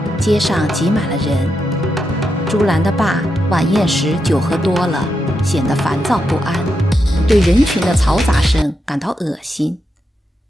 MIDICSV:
0, 0, Header, 1, 5, 480
1, 0, Start_track
1, 0, Key_signature, 4, "minor"
1, 0, Tempo, 508475
1, 773, Time_signature, 4, 2, 24, 8
1, 8137, End_track
2, 0, Start_track
2, 0, Title_t, "Ambient pad"
2, 0, Program_c, 0, 92
2, 0, Note_on_c, 0, 49, 79
2, 0, Note_on_c, 0, 52, 74
2, 0, Note_on_c, 0, 61, 74
2, 0, Note_on_c, 0, 71, 87
2, 2680, Note_off_c, 0, 71, 0
2, 2696, Note_on_c, 0, 68, 89
2, 6491, Note_off_c, 0, 49, 0
2, 6493, Note_off_c, 0, 52, 0
2, 6494, Note_off_c, 0, 61, 0
2, 6522, Note_off_c, 0, 68, 0
2, 6532, Note_on_c, 0, 64, 79
2, 6534, Note_on_c, 0, 49, 85
2, 6534, Note_on_c, 0, 63, 80
2, 6537, Note_on_c, 0, 71, 95
2, 8137, Note_off_c, 0, 49, 0
2, 8137, Note_off_c, 0, 63, 0
2, 8137, Note_off_c, 0, 64, 0
2, 8137, Note_off_c, 0, 71, 0
2, 8137, End_track
3, 0, Start_track
3, 0, Title_t, "Sub bass"
3, 0, Program_c, 1, 38
3, 6533, Note_on_c, 1, 37, 103
3, 7200, Note_off_c, 1, 37, 0
3, 7734, Note_on_c, 1, 37, 93
3, 8137, Note_off_c, 1, 37, 0
3, 8137, End_track
4, 0, Start_track
4, 0, Title_t, "Djembe"
4, 424, Note_on_c, 9, 62, 62
4, 518, Note_off_c, 9, 62, 0
4, 532, Note_on_c, 9, 63, 83
4, 626, Note_off_c, 9, 63, 0
4, 655, Note_on_c, 9, 62, 86
4, 749, Note_off_c, 9, 62, 0
4, 1730, Note_on_c, 9, 63, 71
4, 1824, Note_off_c, 9, 63, 0
4, 1859, Note_on_c, 9, 62, 89
4, 1953, Note_off_c, 9, 62, 0
4, 2097, Note_on_c, 9, 63, 74
4, 2099, Note_on_c, 9, 62, 75
4, 2192, Note_off_c, 9, 63, 0
4, 2193, Note_off_c, 9, 62, 0
4, 2333, Note_on_c, 9, 62, 61
4, 2427, Note_off_c, 9, 62, 0
4, 2457, Note_on_c, 9, 63, 84
4, 2552, Note_off_c, 9, 63, 0
4, 3061, Note_on_c, 9, 63, 53
4, 3155, Note_off_c, 9, 63, 0
4, 3545, Note_on_c, 9, 62, 71
4, 3640, Note_off_c, 9, 62, 0
4, 4270, Note_on_c, 9, 62, 66
4, 4364, Note_off_c, 9, 62, 0
4, 4375, Note_on_c, 9, 63, 74
4, 4470, Note_off_c, 9, 63, 0
4, 4496, Note_on_c, 9, 62, 92
4, 4590, Note_off_c, 9, 62, 0
4, 4987, Note_on_c, 9, 63, 53
4, 5081, Note_off_c, 9, 63, 0
4, 5465, Note_on_c, 9, 62, 83
4, 5559, Note_off_c, 9, 62, 0
4, 5578, Note_on_c, 9, 63, 72
4, 5672, Note_off_c, 9, 63, 0
4, 5709, Note_on_c, 9, 62, 93
4, 5804, Note_off_c, 9, 62, 0
4, 5945, Note_on_c, 9, 62, 79
4, 5946, Note_on_c, 9, 63, 77
4, 6039, Note_off_c, 9, 62, 0
4, 6040, Note_off_c, 9, 63, 0
4, 6178, Note_on_c, 9, 62, 69
4, 6272, Note_off_c, 9, 62, 0
4, 6303, Note_on_c, 9, 63, 76
4, 6397, Note_off_c, 9, 63, 0
4, 6901, Note_on_c, 9, 63, 61
4, 6995, Note_off_c, 9, 63, 0
4, 7384, Note_on_c, 9, 62, 81
4, 7478, Note_off_c, 9, 62, 0
4, 7625, Note_on_c, 9, 63, 64
4, 7719, Note_off_c, 9, 63, 0
4, 8100, Note_on_c, 9, 62, 79
4, 8137, Note_off_c, 9, 62, 0
4, 8137, End_track
5, 0, Start_track
5, 0, Title_t, "Drums"
5, 54, Note_on_c, 9, 63, 74
5, 59, Note_on_c, 9, 62, 34
5, 148, Note_off_c, 9, 63, 0
5, 153, Note_off_c, 9, 62, 0
5, 176, Note_on_c, 9, 45, 78
5, 185, Note_on_c, 9, 64, 87
5, 270, Note_off_c, 9, 45, 0
5, 280, Note_off_c, 9, 64, 0
5, 414, Note_on_c, 9, 63, 89
5, 509, Note_off_c, 9, 63, 0
5, 534, Note_on_c, 9, 62, 41
5, 628, Note_off_c, 9, 62, 0
5, 902, Note_on_c, 9, 63, 81
5, 904, Note_on_c, 9, 62, 48
5, 997, Note_off_c, 9, 63, 0
5, 998, Note_off_c, 9, 62, 0
5, 1133, Note_on_c, 9, 63, 59
5, 1135, Note_on_c, 9, 64, 73
5, 1228, Note_off_c, 9, 63, 0
5, 1230, Note_off_c, 9, 64, 0
5, 1249, Note_on_c, 9, 45, 80
5, 1249, Note_on_c, 9, 62, 33
5, 1343, Note_off_c, 9, 62, 0
5, 1344, Note_off_c, 9, 45, 0
5, 1377, Note_on_c, 9, 63, 55
5, 1472, Note_off_c, 9, 63, 0
5, 1499, Note_on_c, 9, 63, 58
5, 1594, Note_off_c, 9, 63, 0
5, 1623, Note_on_c, 9, 62, 49
5, 1717, Note_off_c, 9, 62, 0
5, 1973, Note_on_c, 9, 64, 82
5, 1975, Note_on_c, 9, 62, 37
5, 2068, Note_off_c, 9, 64, 0
5, 2070, Note_off_c, 9, 62, 0
5, 2102, Note_on_c, 9, 63, 57
5, 2197, Note_off_c, 9, 63, 0
5, 2453, Note_on_c, 9, 62, 45
5, 2547, Note_off_c, 9, 62, 0
5, 2577, Note_on_c, 9, 45, 82
5, 2672, Note_off_c, 9, 45, 0
5, 2814, Note_on_c, 9, 63, 72
5, 2815, Note_on_c, 9, 62, 47
5, 2909, Note_off_c, 9, 63, 0
5, 2910, Note_off_c, 9, 62, 0
5, 3050, Note_on_c, 9, 63, 56
5, 3145, Note_off_c, 9, 63, 0
5, 3172, Note_on_c, 9, 45, 83
5, 3172, Note_on_c, 9, 62, 33
5, 3266, Note_off_c, 9, 45, 0
5, 3266, Note_off_c, 9, 62, 0
5, 3415, Note_on_c, 9, 63, 61
5, 3510, Note_off_c, 9, 63, 0
5, 3528, Note_on_c, 9, 62, 47
5, 3622, Note_off_c, 9, 62, 0
5, 3643, Note_on_c, 9, 64, 76
5, 3738, Note_off_c, 9, 64, 0
5, 3881, Note_on_c, 9, 62, 38
5, 3885, Note_on_c, 9, 63, 73
5, 3975, Note_off_c, 9, 62, 0
5, 3980, Note_off_c, 9, 63, 0
5, 4017, Note_on_c, 9, 45, 85
5, 4020, Note_on_c, 9, 64, 100
5, 4112, Note_off_c, 9, 45, 0
5, 4115, Note_off_c, 9, 64, 0
5, 4250, Note_on_c, 9, 63, 81
5, 4344, Note_off_c, 9, 63, 0
5, 4368, Note_on_c, 9, 62, 49
5, 4462, Note_off_c, 9, 62, 0
5, 4731, Note_on_c, 9, 62, 47
5, 4737, Note_on_c, 9, 63, 84
5, 4826, Note_off_c, 9, 62, 0
5, 4831, Note_off_c, 9, 63, 0
5, 4974, Note_on_c, 9, 63, 59
5, 4981, Note_on_c, 9, 64, 88
5, 5069, Note_off_c, 9, 63, 0
5, 5076, Note_off_c, 9, 64, 0
5, 5091, Note_on_c, 9, 45, 84
5, 5096, Note_on_c, 9, 62, 38
5, 5185, Note_off_c, 9, 45, 0
5, 5190, Note_off_c, 9, 62, 0
5, 5222, Note_on_c, 9, 63, 52
5, 5316, Note_off_c, 9, 63, 0
5, 5333, Note_on_c, 9, 63, 62
5, 5336, Note_on_c, 9, 64, 81
5, 5427, Note_off_c, 9, 63, 0
5, 5430, Note_off_c, 9, 64, 0
5, 5461, Note_on_c, 9, 62, 49
5, 5555, Note_off_c, 9, 62, 0
5, 5818, Note_on_c, 9, 62, 36
5, 5819, Note_on_c, 9, 64, 80
5, 5912, Note_off_c, 9, 62, 0
5, 5913, Note_off_c, 9, 64, 0
5, 5940, Note_on_c, 9, 63, 58
5, 6034, Note_off_c, 9, 63, 0
5, 6288, Note_on_c, 9, 62, 55
5, 6383, Note_off_c, 9, 62, 0
5, 6416, Note_on_c, 9, 45, 90
5, 6511, Note_off_c, 9, 45, 0
5, 6531, Note_on_c, 9, 54, 67
5, 6534, Note_on_c, 9, 36, 121
5, 6625, Note_off_c, 9, 54, 0
5, 6628, Note_off_c, 9, 36, 0
5, 6658, Note_on_c, 9, 63, 70
5, 6662, Note_on_c, 9, 54, 39
5, 6752, Note_off_c, 9, 63, 0
5, 6756, Note_off_c, 9, 54, 0
5, 6769, Note_on_c, 9, 62, 53
5, 6863, Note_off_c, 9, 62, 0
5, 6896, Note_on_c, 9, 39, 85
5, 6896, Note_on_c, 9, 63, 107
5, 6908, Note_on_c, 9, 54, 77
5, 6990, Note_off_c, 9, 39, 0
5, 6990, Note_off_c, 9, 63, 0
5, 7003, Note_off_c, 9, 54, 0
5, 7011, Note_on_c, 9, 39, 101
5, 7011, Note_on_c, 9, 45, 95
5, 7014, Note_on_c, 9, 36, 121
5, 7017, Note_on_c, 9, 54, 69
5, 7105, Note_off_c, 9, 39, 0
5, 7105, Note_off_c, 9, 45, 0
5, 7109, Note_off_c, 9, 36, 0
5, 7111, Note_off_c, 9, 54, 0
5, 7135, Note_on_c, 9, 62, 39
5, 7146, Note_on_c, 9, 54, 40
5, 7229, Note_off_c, 9, 62, 0
5, 7240, Note_off_c, 9, 54, 0
5, 7254, Note_on_c, 9, 39, 85
5, 7348, Note_off_c, 9, 39, 0
5, 7381, Note_on_c, 9, 54, 80
5, 7382, Note_on_c, 9, 63, 110
5, 7475, Note_off_c, 9, 54, 0
5, 7476, Note_off_c, 9, 63, 0
5, 7490, Note_on_c, 9, 54, 62
5, 7494, Note_on_c, 9, 64, 86
5, 7495, Note_on_c, 9, 36, 121
5, 7495, Note_on_c, 9, 62, 56
5, 7585, Note_off_c, 9, 54, 0
5, 7588, Note_off_c, 9, 64, 0
5, 7589, Note_off_c, 9, 36, 0
5, 7589, Note_off_c, 9, 62, 0
5, 7622, Note_on_c, 9, 54, 35
5, 7717, Note_off_c, 9, 54, 0
5, 7734, Note_on_c, 9, 39, 85
5, 7828, Note_off_c, 9, 39, 0
5, 7858, Note_on_c, 9, 45, 96
5, 7861, Note_on_c, 9, 54, 73
5, 7862, Note_on_c, 9, 62, 41
5, 7953, Note_off_c, 9, 45, 0
5, 7955, Note_off_c, 9, 54, 0
5, 7957, Note_off_c, 9, 62, 0
5, 7963, Note_on_c, 9, 54, 69
5, 7971, Note_on_c, 9, 39, 107
5, 7972, Note_on_c, 9, 63, 60
5, 7975, Note_on_c, 9, 36, 118
5, 8058, Note_off_c, 9, 54, 0
5, 8066, Note_off_c, 9, 39, 0
5, 8066, Note_off_c, 9, 63, 0
5, 8069, Note_off_c, 9, 36, 0
5, 8101, Note_on_c, 9, 54, 40
5, 8137, Note_off_c, 9, 54, 0
5, 8137, End_track
0, 0, End_of_file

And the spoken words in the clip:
街上挤满了人。朱兰的爸晚宴时酒喝多了，显得烦躁不安，对人群的嘈杂声感到恶心。